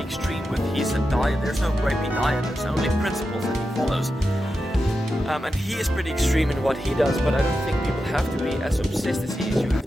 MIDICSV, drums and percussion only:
0, 0, Header, 1, 2, 480
1, 0, Start_track
1, 0, Key_signature, 0, "major"
1, 0, Tempo, 331309
1, 819, Time_signature, 4, 2, 24, 8
1, 14210, End_track
2, 0, Start_track
2, 0, Title_t, "Drums"
2, 342, Note_on_c, 9, 44, 69
2, 342, Note_on_c, 9, 51, 90
2, 343, Note_on_c, 9, 36, 30
2, 487, Note_off_c, 9, 44, 0
2, 487, Note_off_c, 9, 51, 0
2, 488, Note_off_c, 9, 36, 0
2, 645, Note_on_c, 9, 51, 59
2, 790, Note_off_c, 9, 51, 0
2, 816, Note_on_c, 9, 51, 70
2, 818, Note_on_c, 9, 36, 20
2, 961, Note_off_c, 9, 51, 0
2, 963, Note_off_c, 9, 36, 0
2, 1114, Note_on_c, 9, 38, 71
2, 1259, Note_off_c, 9, 38, 0
2, 1297, Note_on_c, 9, 44, 73
2, 1297, Note_on_c, 9, 51, 86
2, 1299, Note_on_c, 9, 36, 23
2, 1442, Note_off_c, 9, 44, 0
2, 1442, Note_off_c, 9, 51, 0
2, 1444, Note_off_c, 9, 36, 0
2, 1594, Note_on_c, 9, 51, 58
2, 1596, Note_on_c, 9, 36, 63
2, 1739, Note_off_c, 9, 51, 0
2, 1741, Note_off_c, 9, 36, 0
2, 1780, Note_on_c, 9, 36, 26
2, 1780, Note_on_c, 9, 51, 83
2, 1925, Note_off_c, 9, 36, 0
2, 1925, Note_off_c, 9, 51, 0
2, 2083, Note_on_c, 9, 38, 58
2, 2228, Note_off_c, 9, 38, 0
2, 2263, Note_on_c, 9, 36, 30
2, 2266, Note_on_c, 9, 44, 75
2, 2266, Note_on_c, 9, 51, 106
2, 2408, Note_off_c, 9, 36, 0
2, 2411, Note_off_c, 9, 44, 0
2, 2411, Note_off_c, 9, 51, 0
2, 2569, Note_on_c, 9, 51, 58
2, 2714, Note_off_c, 9, 51, 0
2, 2746, Note_on_c, 9, 36, 23
2, 2748, Note_on_c, 9, 51, 80
2, 2891, Note_off_c, 9, 36, 0
2, 2893, Note_off_c, 9, 51, 0
2, 3226, Note_on_c, 9, 36, 28
2, 3227, Note_on_c, 9, 44, 68
2, 3227, Note_on_c, 9, 51, 90
2, 3371, Note_off_c, 9, 36, 0
2, 3372, Note_off_c, 9, 44, 0
2, 3372, Note_off_c, 9, 51, 0
2, 3525, Note_on_c, 9, 38, 51
2, 3525, Note_on_c, 9, 51, 58
2, 3670, Note_off_c, 9, 38, 0
2, 3670, Note_off_c, 9, 51, 0
2, 3704, Note_on_c, 9, 51, 76
2, 3705, Note_on_c, 9, 36, 25
2, 3849, Note_off_c, 9, 51, 0
2, 3850, Note_off_c, 9, 36, 0
2, 4008, Note_on_c, 9, 38, 102
2, 4008, Note_on_c, 9, 51, 77
2, 4153, Note_off_c, 9, 38, 0
2, 4153, Note_off_c, 9, 51, 0
2, 4193, Note_on_c, 9, 44, 75
2, 4338, Note_off_c, 9, 44, 0
2, 4350, Note_on_c, 9, 38, 35
2, 4490, Note_on_c, 9, 51, 62
2, 4494, Note_off_c, 9, 38, 0
2, 4510, Note_on_c, 9, 38, 59
2, 4635, Note_off_c, 9, 51, 0
2, 4655, Note_off_c, 9, 38, 0
2, 4657, Note_on_c, 9, 51, 76
2, 4662, Note_on_c, 9, 36, 27
2, 4801, Note_off_c, 9, 51, 0
2, 4807, Note_off_c, 9, 36, 0
2, 4956, Note_on_c, 9, 38, 60
2, 4956, Note_on_c, 9, 51, 57
2, 5101, Note_off_c, 9, 38, 0
2, 5101, Note_off_c, 9, 51, 0
2, 5138, Note_on_c, 9, 44, 71
2, 5138, Note_on_c, 9, 51, 86
2, 5141, Note_on_c, 9, 36, 24
2, 5283, Note_off_c, 9, 44, 0
2, 5283, Note_off_c, 9, 51, 0
2, 5286, Note_off_c, 9, 36, 0
2, 5440, Note_on_c, 9, 38, 53
2, 5440, Note_on_c, 9, 51, 62
2, 5585, Note_off_c, 9, 38, 0
2, 5585, Note_off_c, 9, 51, 0
2, 5614, Note_on_c, 9, 51, 81
2, 5618, Note_on_c, 9, 36, 21
2, 5759, Note_off_c, 9, 51, 0
2, 5763, Note_off_c, 9, 36, 0
2, 6101, Note_on_c, 9, 36, 25
2, 6110, Note_on_c, 9, 44, 67
2, 6110, Note_on_c, 9, 51, 89
2, 6246, Note_off_c, 9, 36, 0
2, 6255, Note_off_c, 9, 44, 0
2, 6255, Note_off_c, 9, 51, 0
2, 6577, Note_on_c, 9, 36, 28
2, 6581, Note_on_c, 9, 51, 64
2, 6722, Note_off_c, 9, 36, 0
2, 6726, Note_off_c, 9, 51, 0
2, 6873, Note_on_c, 9, 36, 104
2, 6873, Note_on_c, 9, 49, 97
2, 7018, Note_off_c, 9, 36, 0
2, 7018, Note_off_c, 9, 49, 0
2, 7061, Note_on_c, 9, 44, 70
2, 7206, Note_off_c, 9, 44, 0
2, 7353, Note_on_c, 9, 51, 95
2, 7498, Note_off_c, 9, 51, 0
2, 7533, Note_on_c, 9, 36, 30
2, 7678, Note_off_c, 9, 36, 0
2, 8008, Note_on_c, 9, 44, 71
2, 8008, Note_on_c, 9, 51, 97
2, 8011, Note_on_c, 9, 36, 27
2, 8153, Note_off_c, 9, 44, 0
2, 8153, Note_off_c, 9, 51, 0
2, 8155, Note_off_c, 9, 36, 0
2, 8300, Note_on_c, 9, 51, 56
2, 8445, Note_off_c, 9, 51, 0
2, 8486, Note_on_c, 9, 51, 75
2, 8489, Note_on_c, 9, 36, 20
2, 8631, Note_off_c, 9, 51, 0
2, 8634, Note_off_c, 9, 36, 0
2, 8970, Note_on_c, 9, 36, 25
2, 8975, Note_on_c, 9, 44, 77
2, 8975, Note_on_c, 9, 51, 93
2, 9115, Note_off_c, 9, 36, 0
2, 9120, Note_off_c, 9, 44, 0
2, 9120, Note_off_c, 9, 51, 0
2, 9442, Note_on_c, 9, 51, 69
2, 9447, Note_on_c, 9, 36, 25
2, 9587, Note_off_c, 9, 51, 0
2, 9592, Note_off_c, 9, 36, 0
2, 9925, Note_on_c, 9, 44, 83
2, 9925, Note_on_c, 9, 51, 96
2, 9926, Note_on_c, 9, 36, 33
2, 10069, Note_off_c, 9, 44, 0
2, 10069, Note_off_c, 9, 51, 0
2, 10071, Note_off_c, 9, 36, 0
2, 10222, Note_on_c, 9, 38, 67
2, 10222, Note_on_c, 9, 51, 66
2, 10367, Note_off_c, 9, 38, 0
2, 10367, Note_off_c, 9, 51, 0
2, 10404, Note_on_c, 9, 51, 82
2, 10407, Note_on_c, 9, 36, 20
2, 10549, Note_off_c, 9, 51, 0
2, 10552, Note_off_c, 9, 36, 0
2, 10704, Note_on_c, 9, 36, 97
2, 10704, Note_on_c, 9, 49, 98
2, 10849, Note_off_c, 9, 36, 0
2, 10849, Note_off_c, 9, 49, 0
2, 10891, Note_on_c, 9, 44, 65
2, 11036, Note_off_c, 9, 44, 0
2, 11187, Note_on_c, 9, 36, 67
2, 11187, Note_on_c, 9, 51, 60
2, 11332, Note_off_c, 9, 36, 0
2, 11332, Note_off_c, 9, 51, 0
2, 11365, Note_on_c, 9, 51, 77
2, 11368, Note_on_c, 9, 36, 23
2, 11510, Note_off_c, 9, 51, 0
2, 11513, Note_off_c, 9, 36, 0
2, 11848, Note_on_c, 9, 36, 25
2, 11851, Note_on_c, 9, 44, 75
2, 11851, Note_on_c, 9, 51, 98
2, 11993, Note_off_c, 9, 36, 0
2, 11996, Note_off_c, 9, 44, 0
2, 11996, Note_off_c, 9, 51, 0
2, 12151, Note_on_c, 9, 51, 62
2, 12296, Note_off_c, 9, 51, 0
2, 12329, Note_on_c, 9, 36, 21
2, 12332, Note_on_c, 9, 51, 74
2, 12474, Note_off_c, 9, 36, 0
2, 12477, Note_off_c, 9, 51, 0
2, 12624, Note_on_c, 9, 36, 81
2, 12769, Note_off_c, 9, 36, 0
2, 12803, Note_on_c, 9, 44, 66
2, 12803, Note_on_c, 9, 51, 90
2, 12807, Note_on_c, 9, 36, 27
2, 12948, Note_off_c, 9, 44, 0
2, 12948, Note_off_c, 9, 51, 0
2, 12952, Note_off_c, 9, 36, 0
2, 13100, Note_on_c, 9, 51, 66
2, 13244, Note_off_c, 9, 51, 0
2, 13449, Note_on_c, 9, 38, 74
2, 13594, Note_off_c, 9, 38, 0
2, 13613, Note_on_c, 9, 38, 101
2, 13758, Note_off_c, 9, 38, 0
2, 13766, Note_on_c, 9, 38, 66
2, 13766, Note_on_c, 9, 44, 69
2, 13911, Note_off_c, 9, 38, 0
2, 13911, Note_off_c, 9, 44, 0
2, 14056, Note_on_c, 9, 49, 93
2, 14062, Note_on_c, 9, 36, 92
2, 14201, Note_off_c, 9, 49, 0
2, 14207, Note_off_c, 9, 36, 0
2, 14210, End_track
0, 0, End_of_file